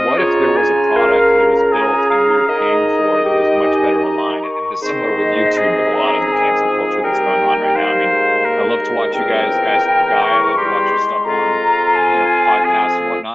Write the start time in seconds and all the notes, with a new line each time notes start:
Already playing: C4 D#5
0.17 C#3 F4 C#5 A#5
0.57 G#5
0.95 A#4 F5
1.72 G#4 G#5
2.10 F5
2.48 D#3 D#4 G#4 D#5
3.24 G4 G5
3.63 G#5
4.03 A#5
4.44 C#6
4.81 G#2 D#3 C4 C5 D#5
5.19 A#3
5.57 C3 C4 G#4
5.94 C#3 A#5
6.32 D#3 G#5
6.69 F3
6.99 G#5
7.04 D#2 G3 C4 A#4 G5
7.40 A#3
7.75 G3 D#4 C5 F5
8.11 G#3
8.46 A#3 A#4
8.80 G#3
9.12 E2 G3 C4 A#4 G5
9.50 F3
9.84 E3 E4
10.22 C#6
10.55 G3 E4 G4 C6
10.91 G#3
11.24 F2 C4 F4 A#5
11.95 F3 G#5
12.63 F3 C4 G#4